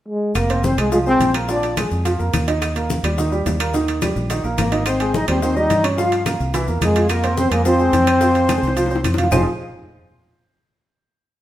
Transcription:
0.09 trombone G#3
0.35 fingered electric bass F1, trombone A#3, accordion A#4, high bongo, high conga, high timbale, claves, maracas
0.49 grand piano C4 C5, high bongo, high conga, high timbale, maracas
0.64 trombone C4, accordion C5, high bongo, high conga, maracas
0.77 fingered electric bass C2, grand piano G#3 G#4, trombone G#3, accordion G#4, high bongo, high timbale, claves, maracas
0.92 grand piano F3 F4, trombone G#3, accordion G#4, high bongo, high conga, maracas
1.06 grand piano G#3 G#4, trombone C4, accordion C5, high bongo, high conga, maracas
1.20 fingered electric bass A#1, high bongo, low bongo, high conga, high timbale, maracas
1.34 grand piano A#3 A#4, high timbale, claves, maracas
1.48 grand piano F3 F4, trombone D4, accordion D5, high bongo, high conga, maracas
1.63 high bongo, high conga, high timbale, maracas
1.77 grand piano G#3 G#4, high bongo, high conga, high timbale, claves, maracas
1.91 fingered electric bass F2, high bongo, maracas
2.05 grand piano F3 F4, high bongo, high conga, high timbale, maracas
2.19 fingered electric bass F2, grand piano A#3 A#4, high bongo, high conga, maracas
2.33 fingered electric bass D#2, high bongo, low bongo, high conga, high timbale, claves, maracas
2.48 grand piano D#4 D#5, high timbale, maracas
2.62 high bongo, high conga, high timbale, claves, maracas
2.76 grand piano A#3 A#4, high bongo, high conga, high timbale, maracas
2.90 high bongo, high conga, maracas
3.03 fingered electric bass D#2, grand piano G3 G4, high bongo, high timbale, claves, maracas
3.18 grand piano D#3 D#4, high bongo, high conga, maracas
3.32 grand piano G3 G4, high bongo, high conga, maracas
3.46 fingered electric bass D#2, high bongo, low bongo, high conga, high timbale, low timbale, maracas
3.60 grand piano A#3 A#4, high timbale, claves, maracas
3.74 grand piano D#3 D#4, high bongo, high conga, maracas
3.88 high bongo, high conga, high timbale, maracas
4.02 grand piano G3 G4, high bongo, high conga, high timbale, claves, maracas
4.16 fingered electric bass A#1, high bongo, maracas
4.30 grand piano D#3 D#4, high bongo, high conga, high timbale, maracas
4.44 fingered electric bass A#1, grand piano A#3 A#4, high bongo, high conga, maracas
4.58 fingered electric bass G#1, trombone A#3, accordion A#4, high bongo, low bongo, high conga, high timbale, claves, maracas
4.72 grand piano D#4 D#5, high timbale, maracas
4.86 trombone C4, accordion C5, high bongo, high conga, high timbale, claves, maracas
5.00 grand piano G#3 G#4, high bongo, high conga, high timbale, maracas
5.13 trombone D#4, accordion D#5, high bongo, high conga, maracas
5.28 fingered electric bass D#2, grand piano G3 G4, trombone C4, accordion C5, high bongo, high timbale, claves, maracas
5.41 grand piano D#3 D#4, trombone C4, accordion C5, high bongo, high conga, maracas
5.55 grand piano G3 G4, trombone D#4, accordion D#5, high bongo, high conga, maracas
5.70 fingered electric bass G2, high bongo, low bongo, high conga, high timbale, maracas
5.84 grand piano C#4 C#5, high timbale, claves, maracas
5.97 grand piano F3 F4, trombone F4, accordion F5, high bongo, high conga, maracas
6.12 high bongo, high conga, high timbale, maracas
6.26 grand piano A#3 A#4, high bongo, high conga, high timbale, claves, maracas
6.40 fingered electric bass C2, high bongo, maracas
6.54 grand piano E3 E4, high bongo, high conga, high timbale, maracas
6.67 fingered electric bass E2, grand piano A#3 A#4, high bongo, high conga, maracas
6.81 fingered electric bass F2, trombone G#3, accordion G#4, high bongo, low bongo, high conga, high timbale, claves, maracas
6.95 grand piano F4 F5, high timbale, maracas
7.09 trombone A#3, accordion A#4, high bongo, high conga, high timbale, claves, maracas
7.23 grand piano C4 C5, high bongo, high conga, high timbale, maracas
7.37 trombone C4, accordion C5, high bongo, high conga, maracas
7.51 fingered electric bass F2, grand piano G#3 G#4, trombone A#3, accordion A#4, high bongo, high timbale, claves, maracas
7.65 grand piano F3 F4, trombone C4, accordion C5, high bongo, high conga, maracas
7.79 grand piano G#3 G#4, high bongo, high conga, maracas
7.93 fingered electric bass F2, high bongo, low bongo, high conga, high timbale, maracas
8.07 grand piano C4 C5, high timbale, claves, maracas
8.21 grand piano F3 F4, high bongo, high conga, maracas
8.35 high conga, high timbale, maracas
8.49 grand piano G#3 G#4, low bongo, high conga, high timbale, claves, maracas
8.58 high bongo
8.62 fingered electric bass C2, maracas
8.67 low bongo
8.76 grand piano F3 F4, high conga, high timbale, maracas
8.86 low bongo
8.90 grand piano C4 C5, high conga, maracas
8.95 low bongo
9.04 fingered electric bass F2, low bongo, high conga, high timbale, claves, maracas
9.14 grand piano F4, low bongo, maracas
9.18 grand piano F5, high conga, high timbale
9.23 low bongo
9.31 fingered electric bass F1, grand piano F3 C4 D#4 F4 G#4 C5, trombone F4, accordion F5, low bongo, low conga, low timbale, claves, maracas

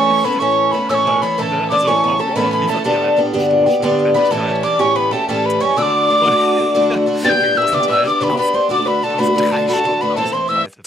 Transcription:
Already playing: twelve-string acoustic guitar A2 E3 A3 C#4 A4, bouzouki C#4, fiddle C#5, tin whistle C#6
0.23 twelve-string acoustic guitar E3 A3 C#4 A4, bouzouki B3, fiddle B4, tin whistle B5
0.39 twelve-string acoustic guitar A2 E3 A3 C#4 A4, bouzouki C#4, fiddle C#5, tin whistle C#6
0.72 twelve-string acoustic guitar A3 C#4 A4, bouzouki B3, tin whistle B5
0.89 twelve-string acoustic guitar A2 E3 A3 C#4 A4, bouzouki C#4, fiddle C#5, tin whistle E6
0.94 tin whistle C#6
1.07 bouzouki C#4
1.22 twelve-string acoustic guitar E3 A3 C#4 A4, bouzouki B3, tin whistle B5
1.38 twelve-string acoustic guitar A2 E3 A3 C#4 A4, bouzouki A3, fiddle A4, tin whistle B5
1.42 tin whistle A5
1.70 twelve-string acoustic guitar E3 A3 C#4 A4, bouzouki D4, fiddle D5, tin whistle D6
1.87 twelve-string acoustic guitar A2 E3 A3 C#4 A4, bouzouki C#4, fiddle C#5, tin whistle C#6
2.04 bouzouki B3
2.19 bouzouki A3, twelve-string acoustic guitar A3 C#4 A4, fiddle A4, tin whistle A5
2.36 twelve-string acoustic guitar A2 E3 A3 C#4 A4, bouzouki B3, fiddle B4, tin whistle B5
2.53 bouzouki B3, tin whistle B5
2.68 twelve-string acoustic guitar E3 A3 C#4 A4, bouzouki A3, fiddle A4, tin whistle A5
2.84 twelve-string acoustic guitar G2 D3 G3 B3 D4 G4, bouzouki A3, fiddle A4, tin whistle A5
3.16 twelve-string acoustic guitar G3 B3 D4 G4
3.34 twelve-string acoustic guitar G2 D3 G3 B3 D4 G4
3.66 twelve-string acoustic guitar G3 B3 D4 G4
3.82 twelve-string acoustic guitar G2 D3 G3 B3 D4 G4
4.14 twelve-string acoustic guitar G3 B3 D4 G4, bouzouki B3, fiddle B4, tin whistle B5
4.31 twelve-string acoustic guitar A2 E3 G3 C#4 G4, bouzouki A3, fiddle A4, tin whistle A5
4.47 fiddle C#5
4.63 twelve-string acoustic guitar E3 G3 C#4 G4, bouzouki D4, fiddle D5, tin whistle D6
4.79 twelve-string acoustic guitar A2 E3 G3 C#4 G4, bouzouki C#4, fiddle C#5, tin whistle C#6
4.96 bouzouki B3, fiddle B4, tin whistle B5
5.11 twelve-string acoustic guitar G3 C#4 G4, bouzouki A3, fiddle A4, tin whistle A5
5.28 twelve-string acoustic guitar A2 E3 G3 C#4 G4, bouzouki A3, fiddle A4, tin whistle A5
5.45 fiddle B4, tin whistle B5
5.60 twelve-string acoustic guitar E3 G3 C#4 G4, bouzouki C#4, fiddle C#5, tin whistle C#6
5.76 twelve-string acoustic guitar D3 A3 D4 F#4, bouzouki D4, fiddle D5, tin whistle E6
5.82 tin whistle D6
6.09 twelve-string acoustic guitar D3 A3 D4 F#4
6.25 twelve-string acoustic guitar D3 A3 D4 F#4
6.58 twelve-string acoustic guitar A3 D4 F#4
6.75 twelve-string acoustic guitar D3 A3 D4 F#4
7.06 twelve-string acoustic guitar D3 A3 D4 F#4
7.23 twelve-string acoustic guitar G2 D3 G3 B3 D4 G4, fiddle G5, tin whistle A6
7.29 twelve-string acoustic guitar B3 D4 G4, tin whistle G6
7.34 twelve-string acoustic guitar G3
7.39 twelve-string acoustic guitar G3 B3 D4 G4
7.55 twelve-string acoustic guitar G3 B3 D4 G4, fiddle E5, tin whistle E6
7.71 twelve-string acoustic guitar G2 D3 G3 B3 D4 G4, fiddle D5, tin whistle D6
7.80 twelve-string acoustic guitar G3 B3 D4 G4
7.88 twelve-string acoustic guitar G3 B3 D4 G4, fiddle E5, tin whistle E6
8.04 twelve-string acoustic guitar G3 B3 D4 G4, fiddle D5, tin whistle D6
8.20 twelve-string acoustic guitar G2 D3 G3 B3 D4 G4, fiddle B4, tin whistle B5
8.29 twelve-string acoustic guitar G3 B3 D4 G4
8.36 twelve-string acoustic guitar G3 B3 D4 G4, fiddle B4, tin whistle B5
8.53 twelve-string acoustic guitar G3 B3 D4 G4, fiddle C5, tin whistle C6
8.69 twelve-string acoustic guitar D3 A3 D4 F#4, fiddle D5, tin whistle D6
8.77 twelve-string acoustic guitar A3 D4 F#4
8.85 twelve-string acoustic guitar D3 A3 D4 F#4, fiddle B4, tin whistle B5
9.02 twelve-string acoustic guitar D3 A3 D4 F#4, fiddle A4, tin whistle A5
9.18 twelve-string acoustic guitar D3 A3 D4 F#4, fiddle B4, tin whistle B5
9.27 twelve-string acoustic guitar A3 D4 F#4
9.34 twelve-string acoustic guitar D3 A3 D4 F#4, fiddle B4
9.51 twelve-string acoustic guitar D3 A3 D4 F#4, fiddle A4, tin whistle A5
9.67 twelve-string acoustic guitar D3 A3 D4 F#4, fiddle A4, tin whistle B5
9.73 twelve-string acoustic guitar D4 F#4, tin whistle A5
9.78 twelve-string acoustic guitar A3
9.84 twelve-string acoustic guitar D3 A3 D4 F#4
9.99 twelve-string acoustic guitar D3 A3 D4 F#4, fiddle B4, tin whistle B5
10.16 twelve-string acoustic guitar A2 E3 A3 C4 E4, fiddle A4, tin whistle A5
10.24 twelve-string acoustic guitar A3 C4 E4
10.32 twelve-string acoustic guitar E3 A3 C4 E4, fiddle C5, tin whistle C6
10.48 twelve-string acoustic guitar E3 A3 C4 E4, fiddle E5, tin whistle E6

